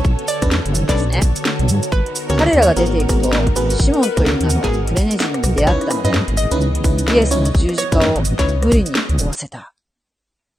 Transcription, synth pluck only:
X:1
M:4/4
L:1/16
Q:"Swing 16ths" 1/4=128
K:C#dor
V:1 name="Synth pluck"
z2 =d z4 d2 z6 z | B2 z c2 z c2 z8 | z2 B z4 G2 z6 z | c2 z d2 z d2 z8 |
z2 c z4 c2 z6 z |]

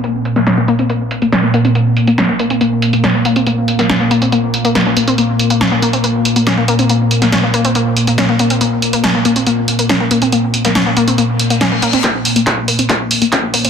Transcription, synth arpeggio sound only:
X:1
M:4/4
L:1/16
Q:1/4=140
K:Bbm
V:1 name="Synth arpeggio sound"
B, z2 B, D B, B, C B, z2 B, D B, B, C | B, z2 B, D B, B, C B, z2 B, D B, B, C | B, z2 B, D B, B, C B, z2 B, B, D B, C | B, z2 B, D B, B, C B, z2 B, D B, B, C |
B, z2 B, D B, B, C B, z2 B, D B, B, C | B, z2 B, D B, B, C B, z2 B, D B, B, C | B, z2 B, D B, B, C B, z2 B, D B, B, C | B, z2 B, D B, B, C B, z2 B, D B, B, C |]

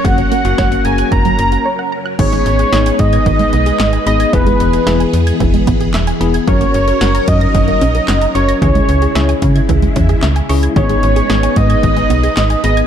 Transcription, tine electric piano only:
X:1
M:4/4
L:1/16
Q:1/4=112
K:G#m
V:1 name="Tine electric piano"
[A,CF]3 [A,CF]2 [A,CF]6- [A,CF] z4 | [B,DG]4 [B,DG]6- [B,DG] z3 [B,DG]2 | [B,EG]4 [B,EG]6- [B,EG] z3 [B,EG]2 | [CFA]4 [CFA]6- [CFA] z3 [CFA]2 |
[CEG]4 [CEG]6- [CEG] z3 [CEG]2 | [B,DG]4 [B,DG]6- [B,DG] z3 [B,DG]2 |]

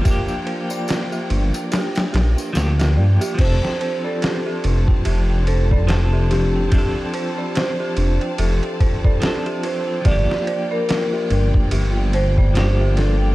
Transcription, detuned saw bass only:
X:1
M:4/4
L:1/8
Q:"Swing 16ths" 1/4=72
K:Fmix
V:1 name="Detuned saw bass" clef=bass
z3 G,,, z B,,, D,, G,, | F,,, z2 F,,, F,,,4 | z3 F,,, F,,, z3 | G,,, z2 G,,, G,,,4 |]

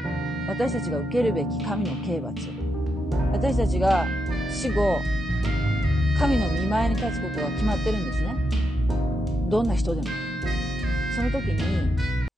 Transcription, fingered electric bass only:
X:1
M:4/4
L:1/16
Q:"Swing 16ths" 1/4=78
K:Ablyd
V:1 name="Fingered electric bass" clef=bass
z16 | C,,6- C,, z4 B,,, A,,, A,,, D,,2 | _D,,6- D,, z4 C,, z B,,, A,,,2- | A,,,6- A,,, z4 G,,, =E,,, E,,, =B,,,2 |]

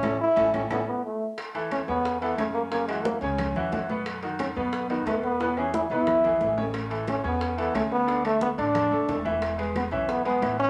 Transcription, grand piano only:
X:1
M:4/4
L:1/8
Q:1/4=179
K:A
V:1 name="Grand piano"
[CEA] z [CEA] [CEA] [CEA] z3 | z [E,EA]2 [C,Cc]2 [E,EA] [C,Cc]2 | [C,Cc] [E,EF]2 [C,Cc]2 [E,EF] [E,EF] [B,,B,B]- | [B,,B,B] [^D,^DF]2 [B,,B,B]2 [D,DF] [B,,B,B]2 |
[B,,B,B] [E,EG]2 [B,,B,B]2 [E,EG] [E,EG] [C,Cc]- | [C,Cc] [E,EA]2 [C,Cc]2 [E,EA] [C,Cc]2 | [D,Dd] [A,A]2 [D,Dd]2 [A,A] [A,A] [E,Ee]- | [E,Ee] [G,GB]2 [E,Ee]2 [G,GB] [E,Ee]2 |]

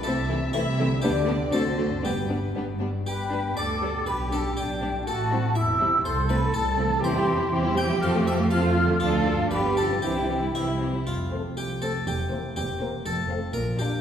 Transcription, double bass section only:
X:1
M:2/4
L:1/8
Q:1/4=121
K:G
V:1 name="Double bass section" clef=bass
C,,2 C,,2 | D,,2 D,,2 | G,,,2 G,,,2 | G,,,2 D,,2 |
B,,,2 B,,,2 | A,,,2 E,,,2 | C,,2 C,,2 | [K:F] E,,2 E,,2 |
F,,2 F,,2 | D,,2 G,,,2 | C,,2 C,,2 | F,,,2 C,,2 |
E,,,2 E,,,2 | F,,,2 B,,,2 |]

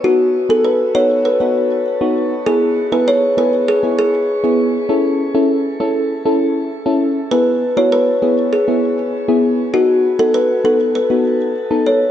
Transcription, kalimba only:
X:1
M:4/4
L:1/16
Q:1/4=99
K:E
V:1 name="Kalimba"
F3 A B2 c2 B6 z2 | G3 B c2 B2 G2 G4 z2 | z16 | B3 c B4 G6 z2 |
F3 A B2 A2 B6 c2 |]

